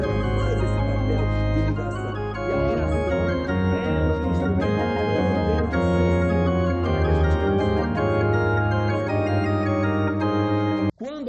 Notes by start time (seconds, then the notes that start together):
0.04 G#1 G#2 G#4 C5
0.23 F#4
0.42 F4
0.61 D#4
0.79 C#4
1.00 C4
1.18 D#4
1.76 F4
1.95 F#4
2.15 G#4
2.35 F4 C#5
2.52 C#2 C#3
2.73 D#2 D#3
2.92 G#4
3.11 F2 F3 A#4
3.29 C5
3.48 F#2 F#3 A#4
3.86 D#2 D#3
4.24 F2 F3
4.42 F#2 F#3
4.62 G#2 G#3 G#4 C5
4.80 A#3
5.00 G#2 G#3
5.18 F#2 F#3
5.37 D#2 D#3
5.73 F2 F3 A#4 C#5
6.30 G#4
6.47 F#4
6.67 F4
6.85 D#2 D#3 G4 C5
7.04 G#4
7.24 A#4
7.42 G2 G3
7.60 G#2 G#3 C5
7.78 A#3
7.97 G#2 G#3 F4 C#5
8.33 A#4
8.71 C5
8.89 C#5
9.09 G2 G3 D#4 D#5
9.27 F5
9.46 D#5
9.66 C#5
9.83 A#4
10.21 G#2 G#3 D#4 C5
10.79 G2 G3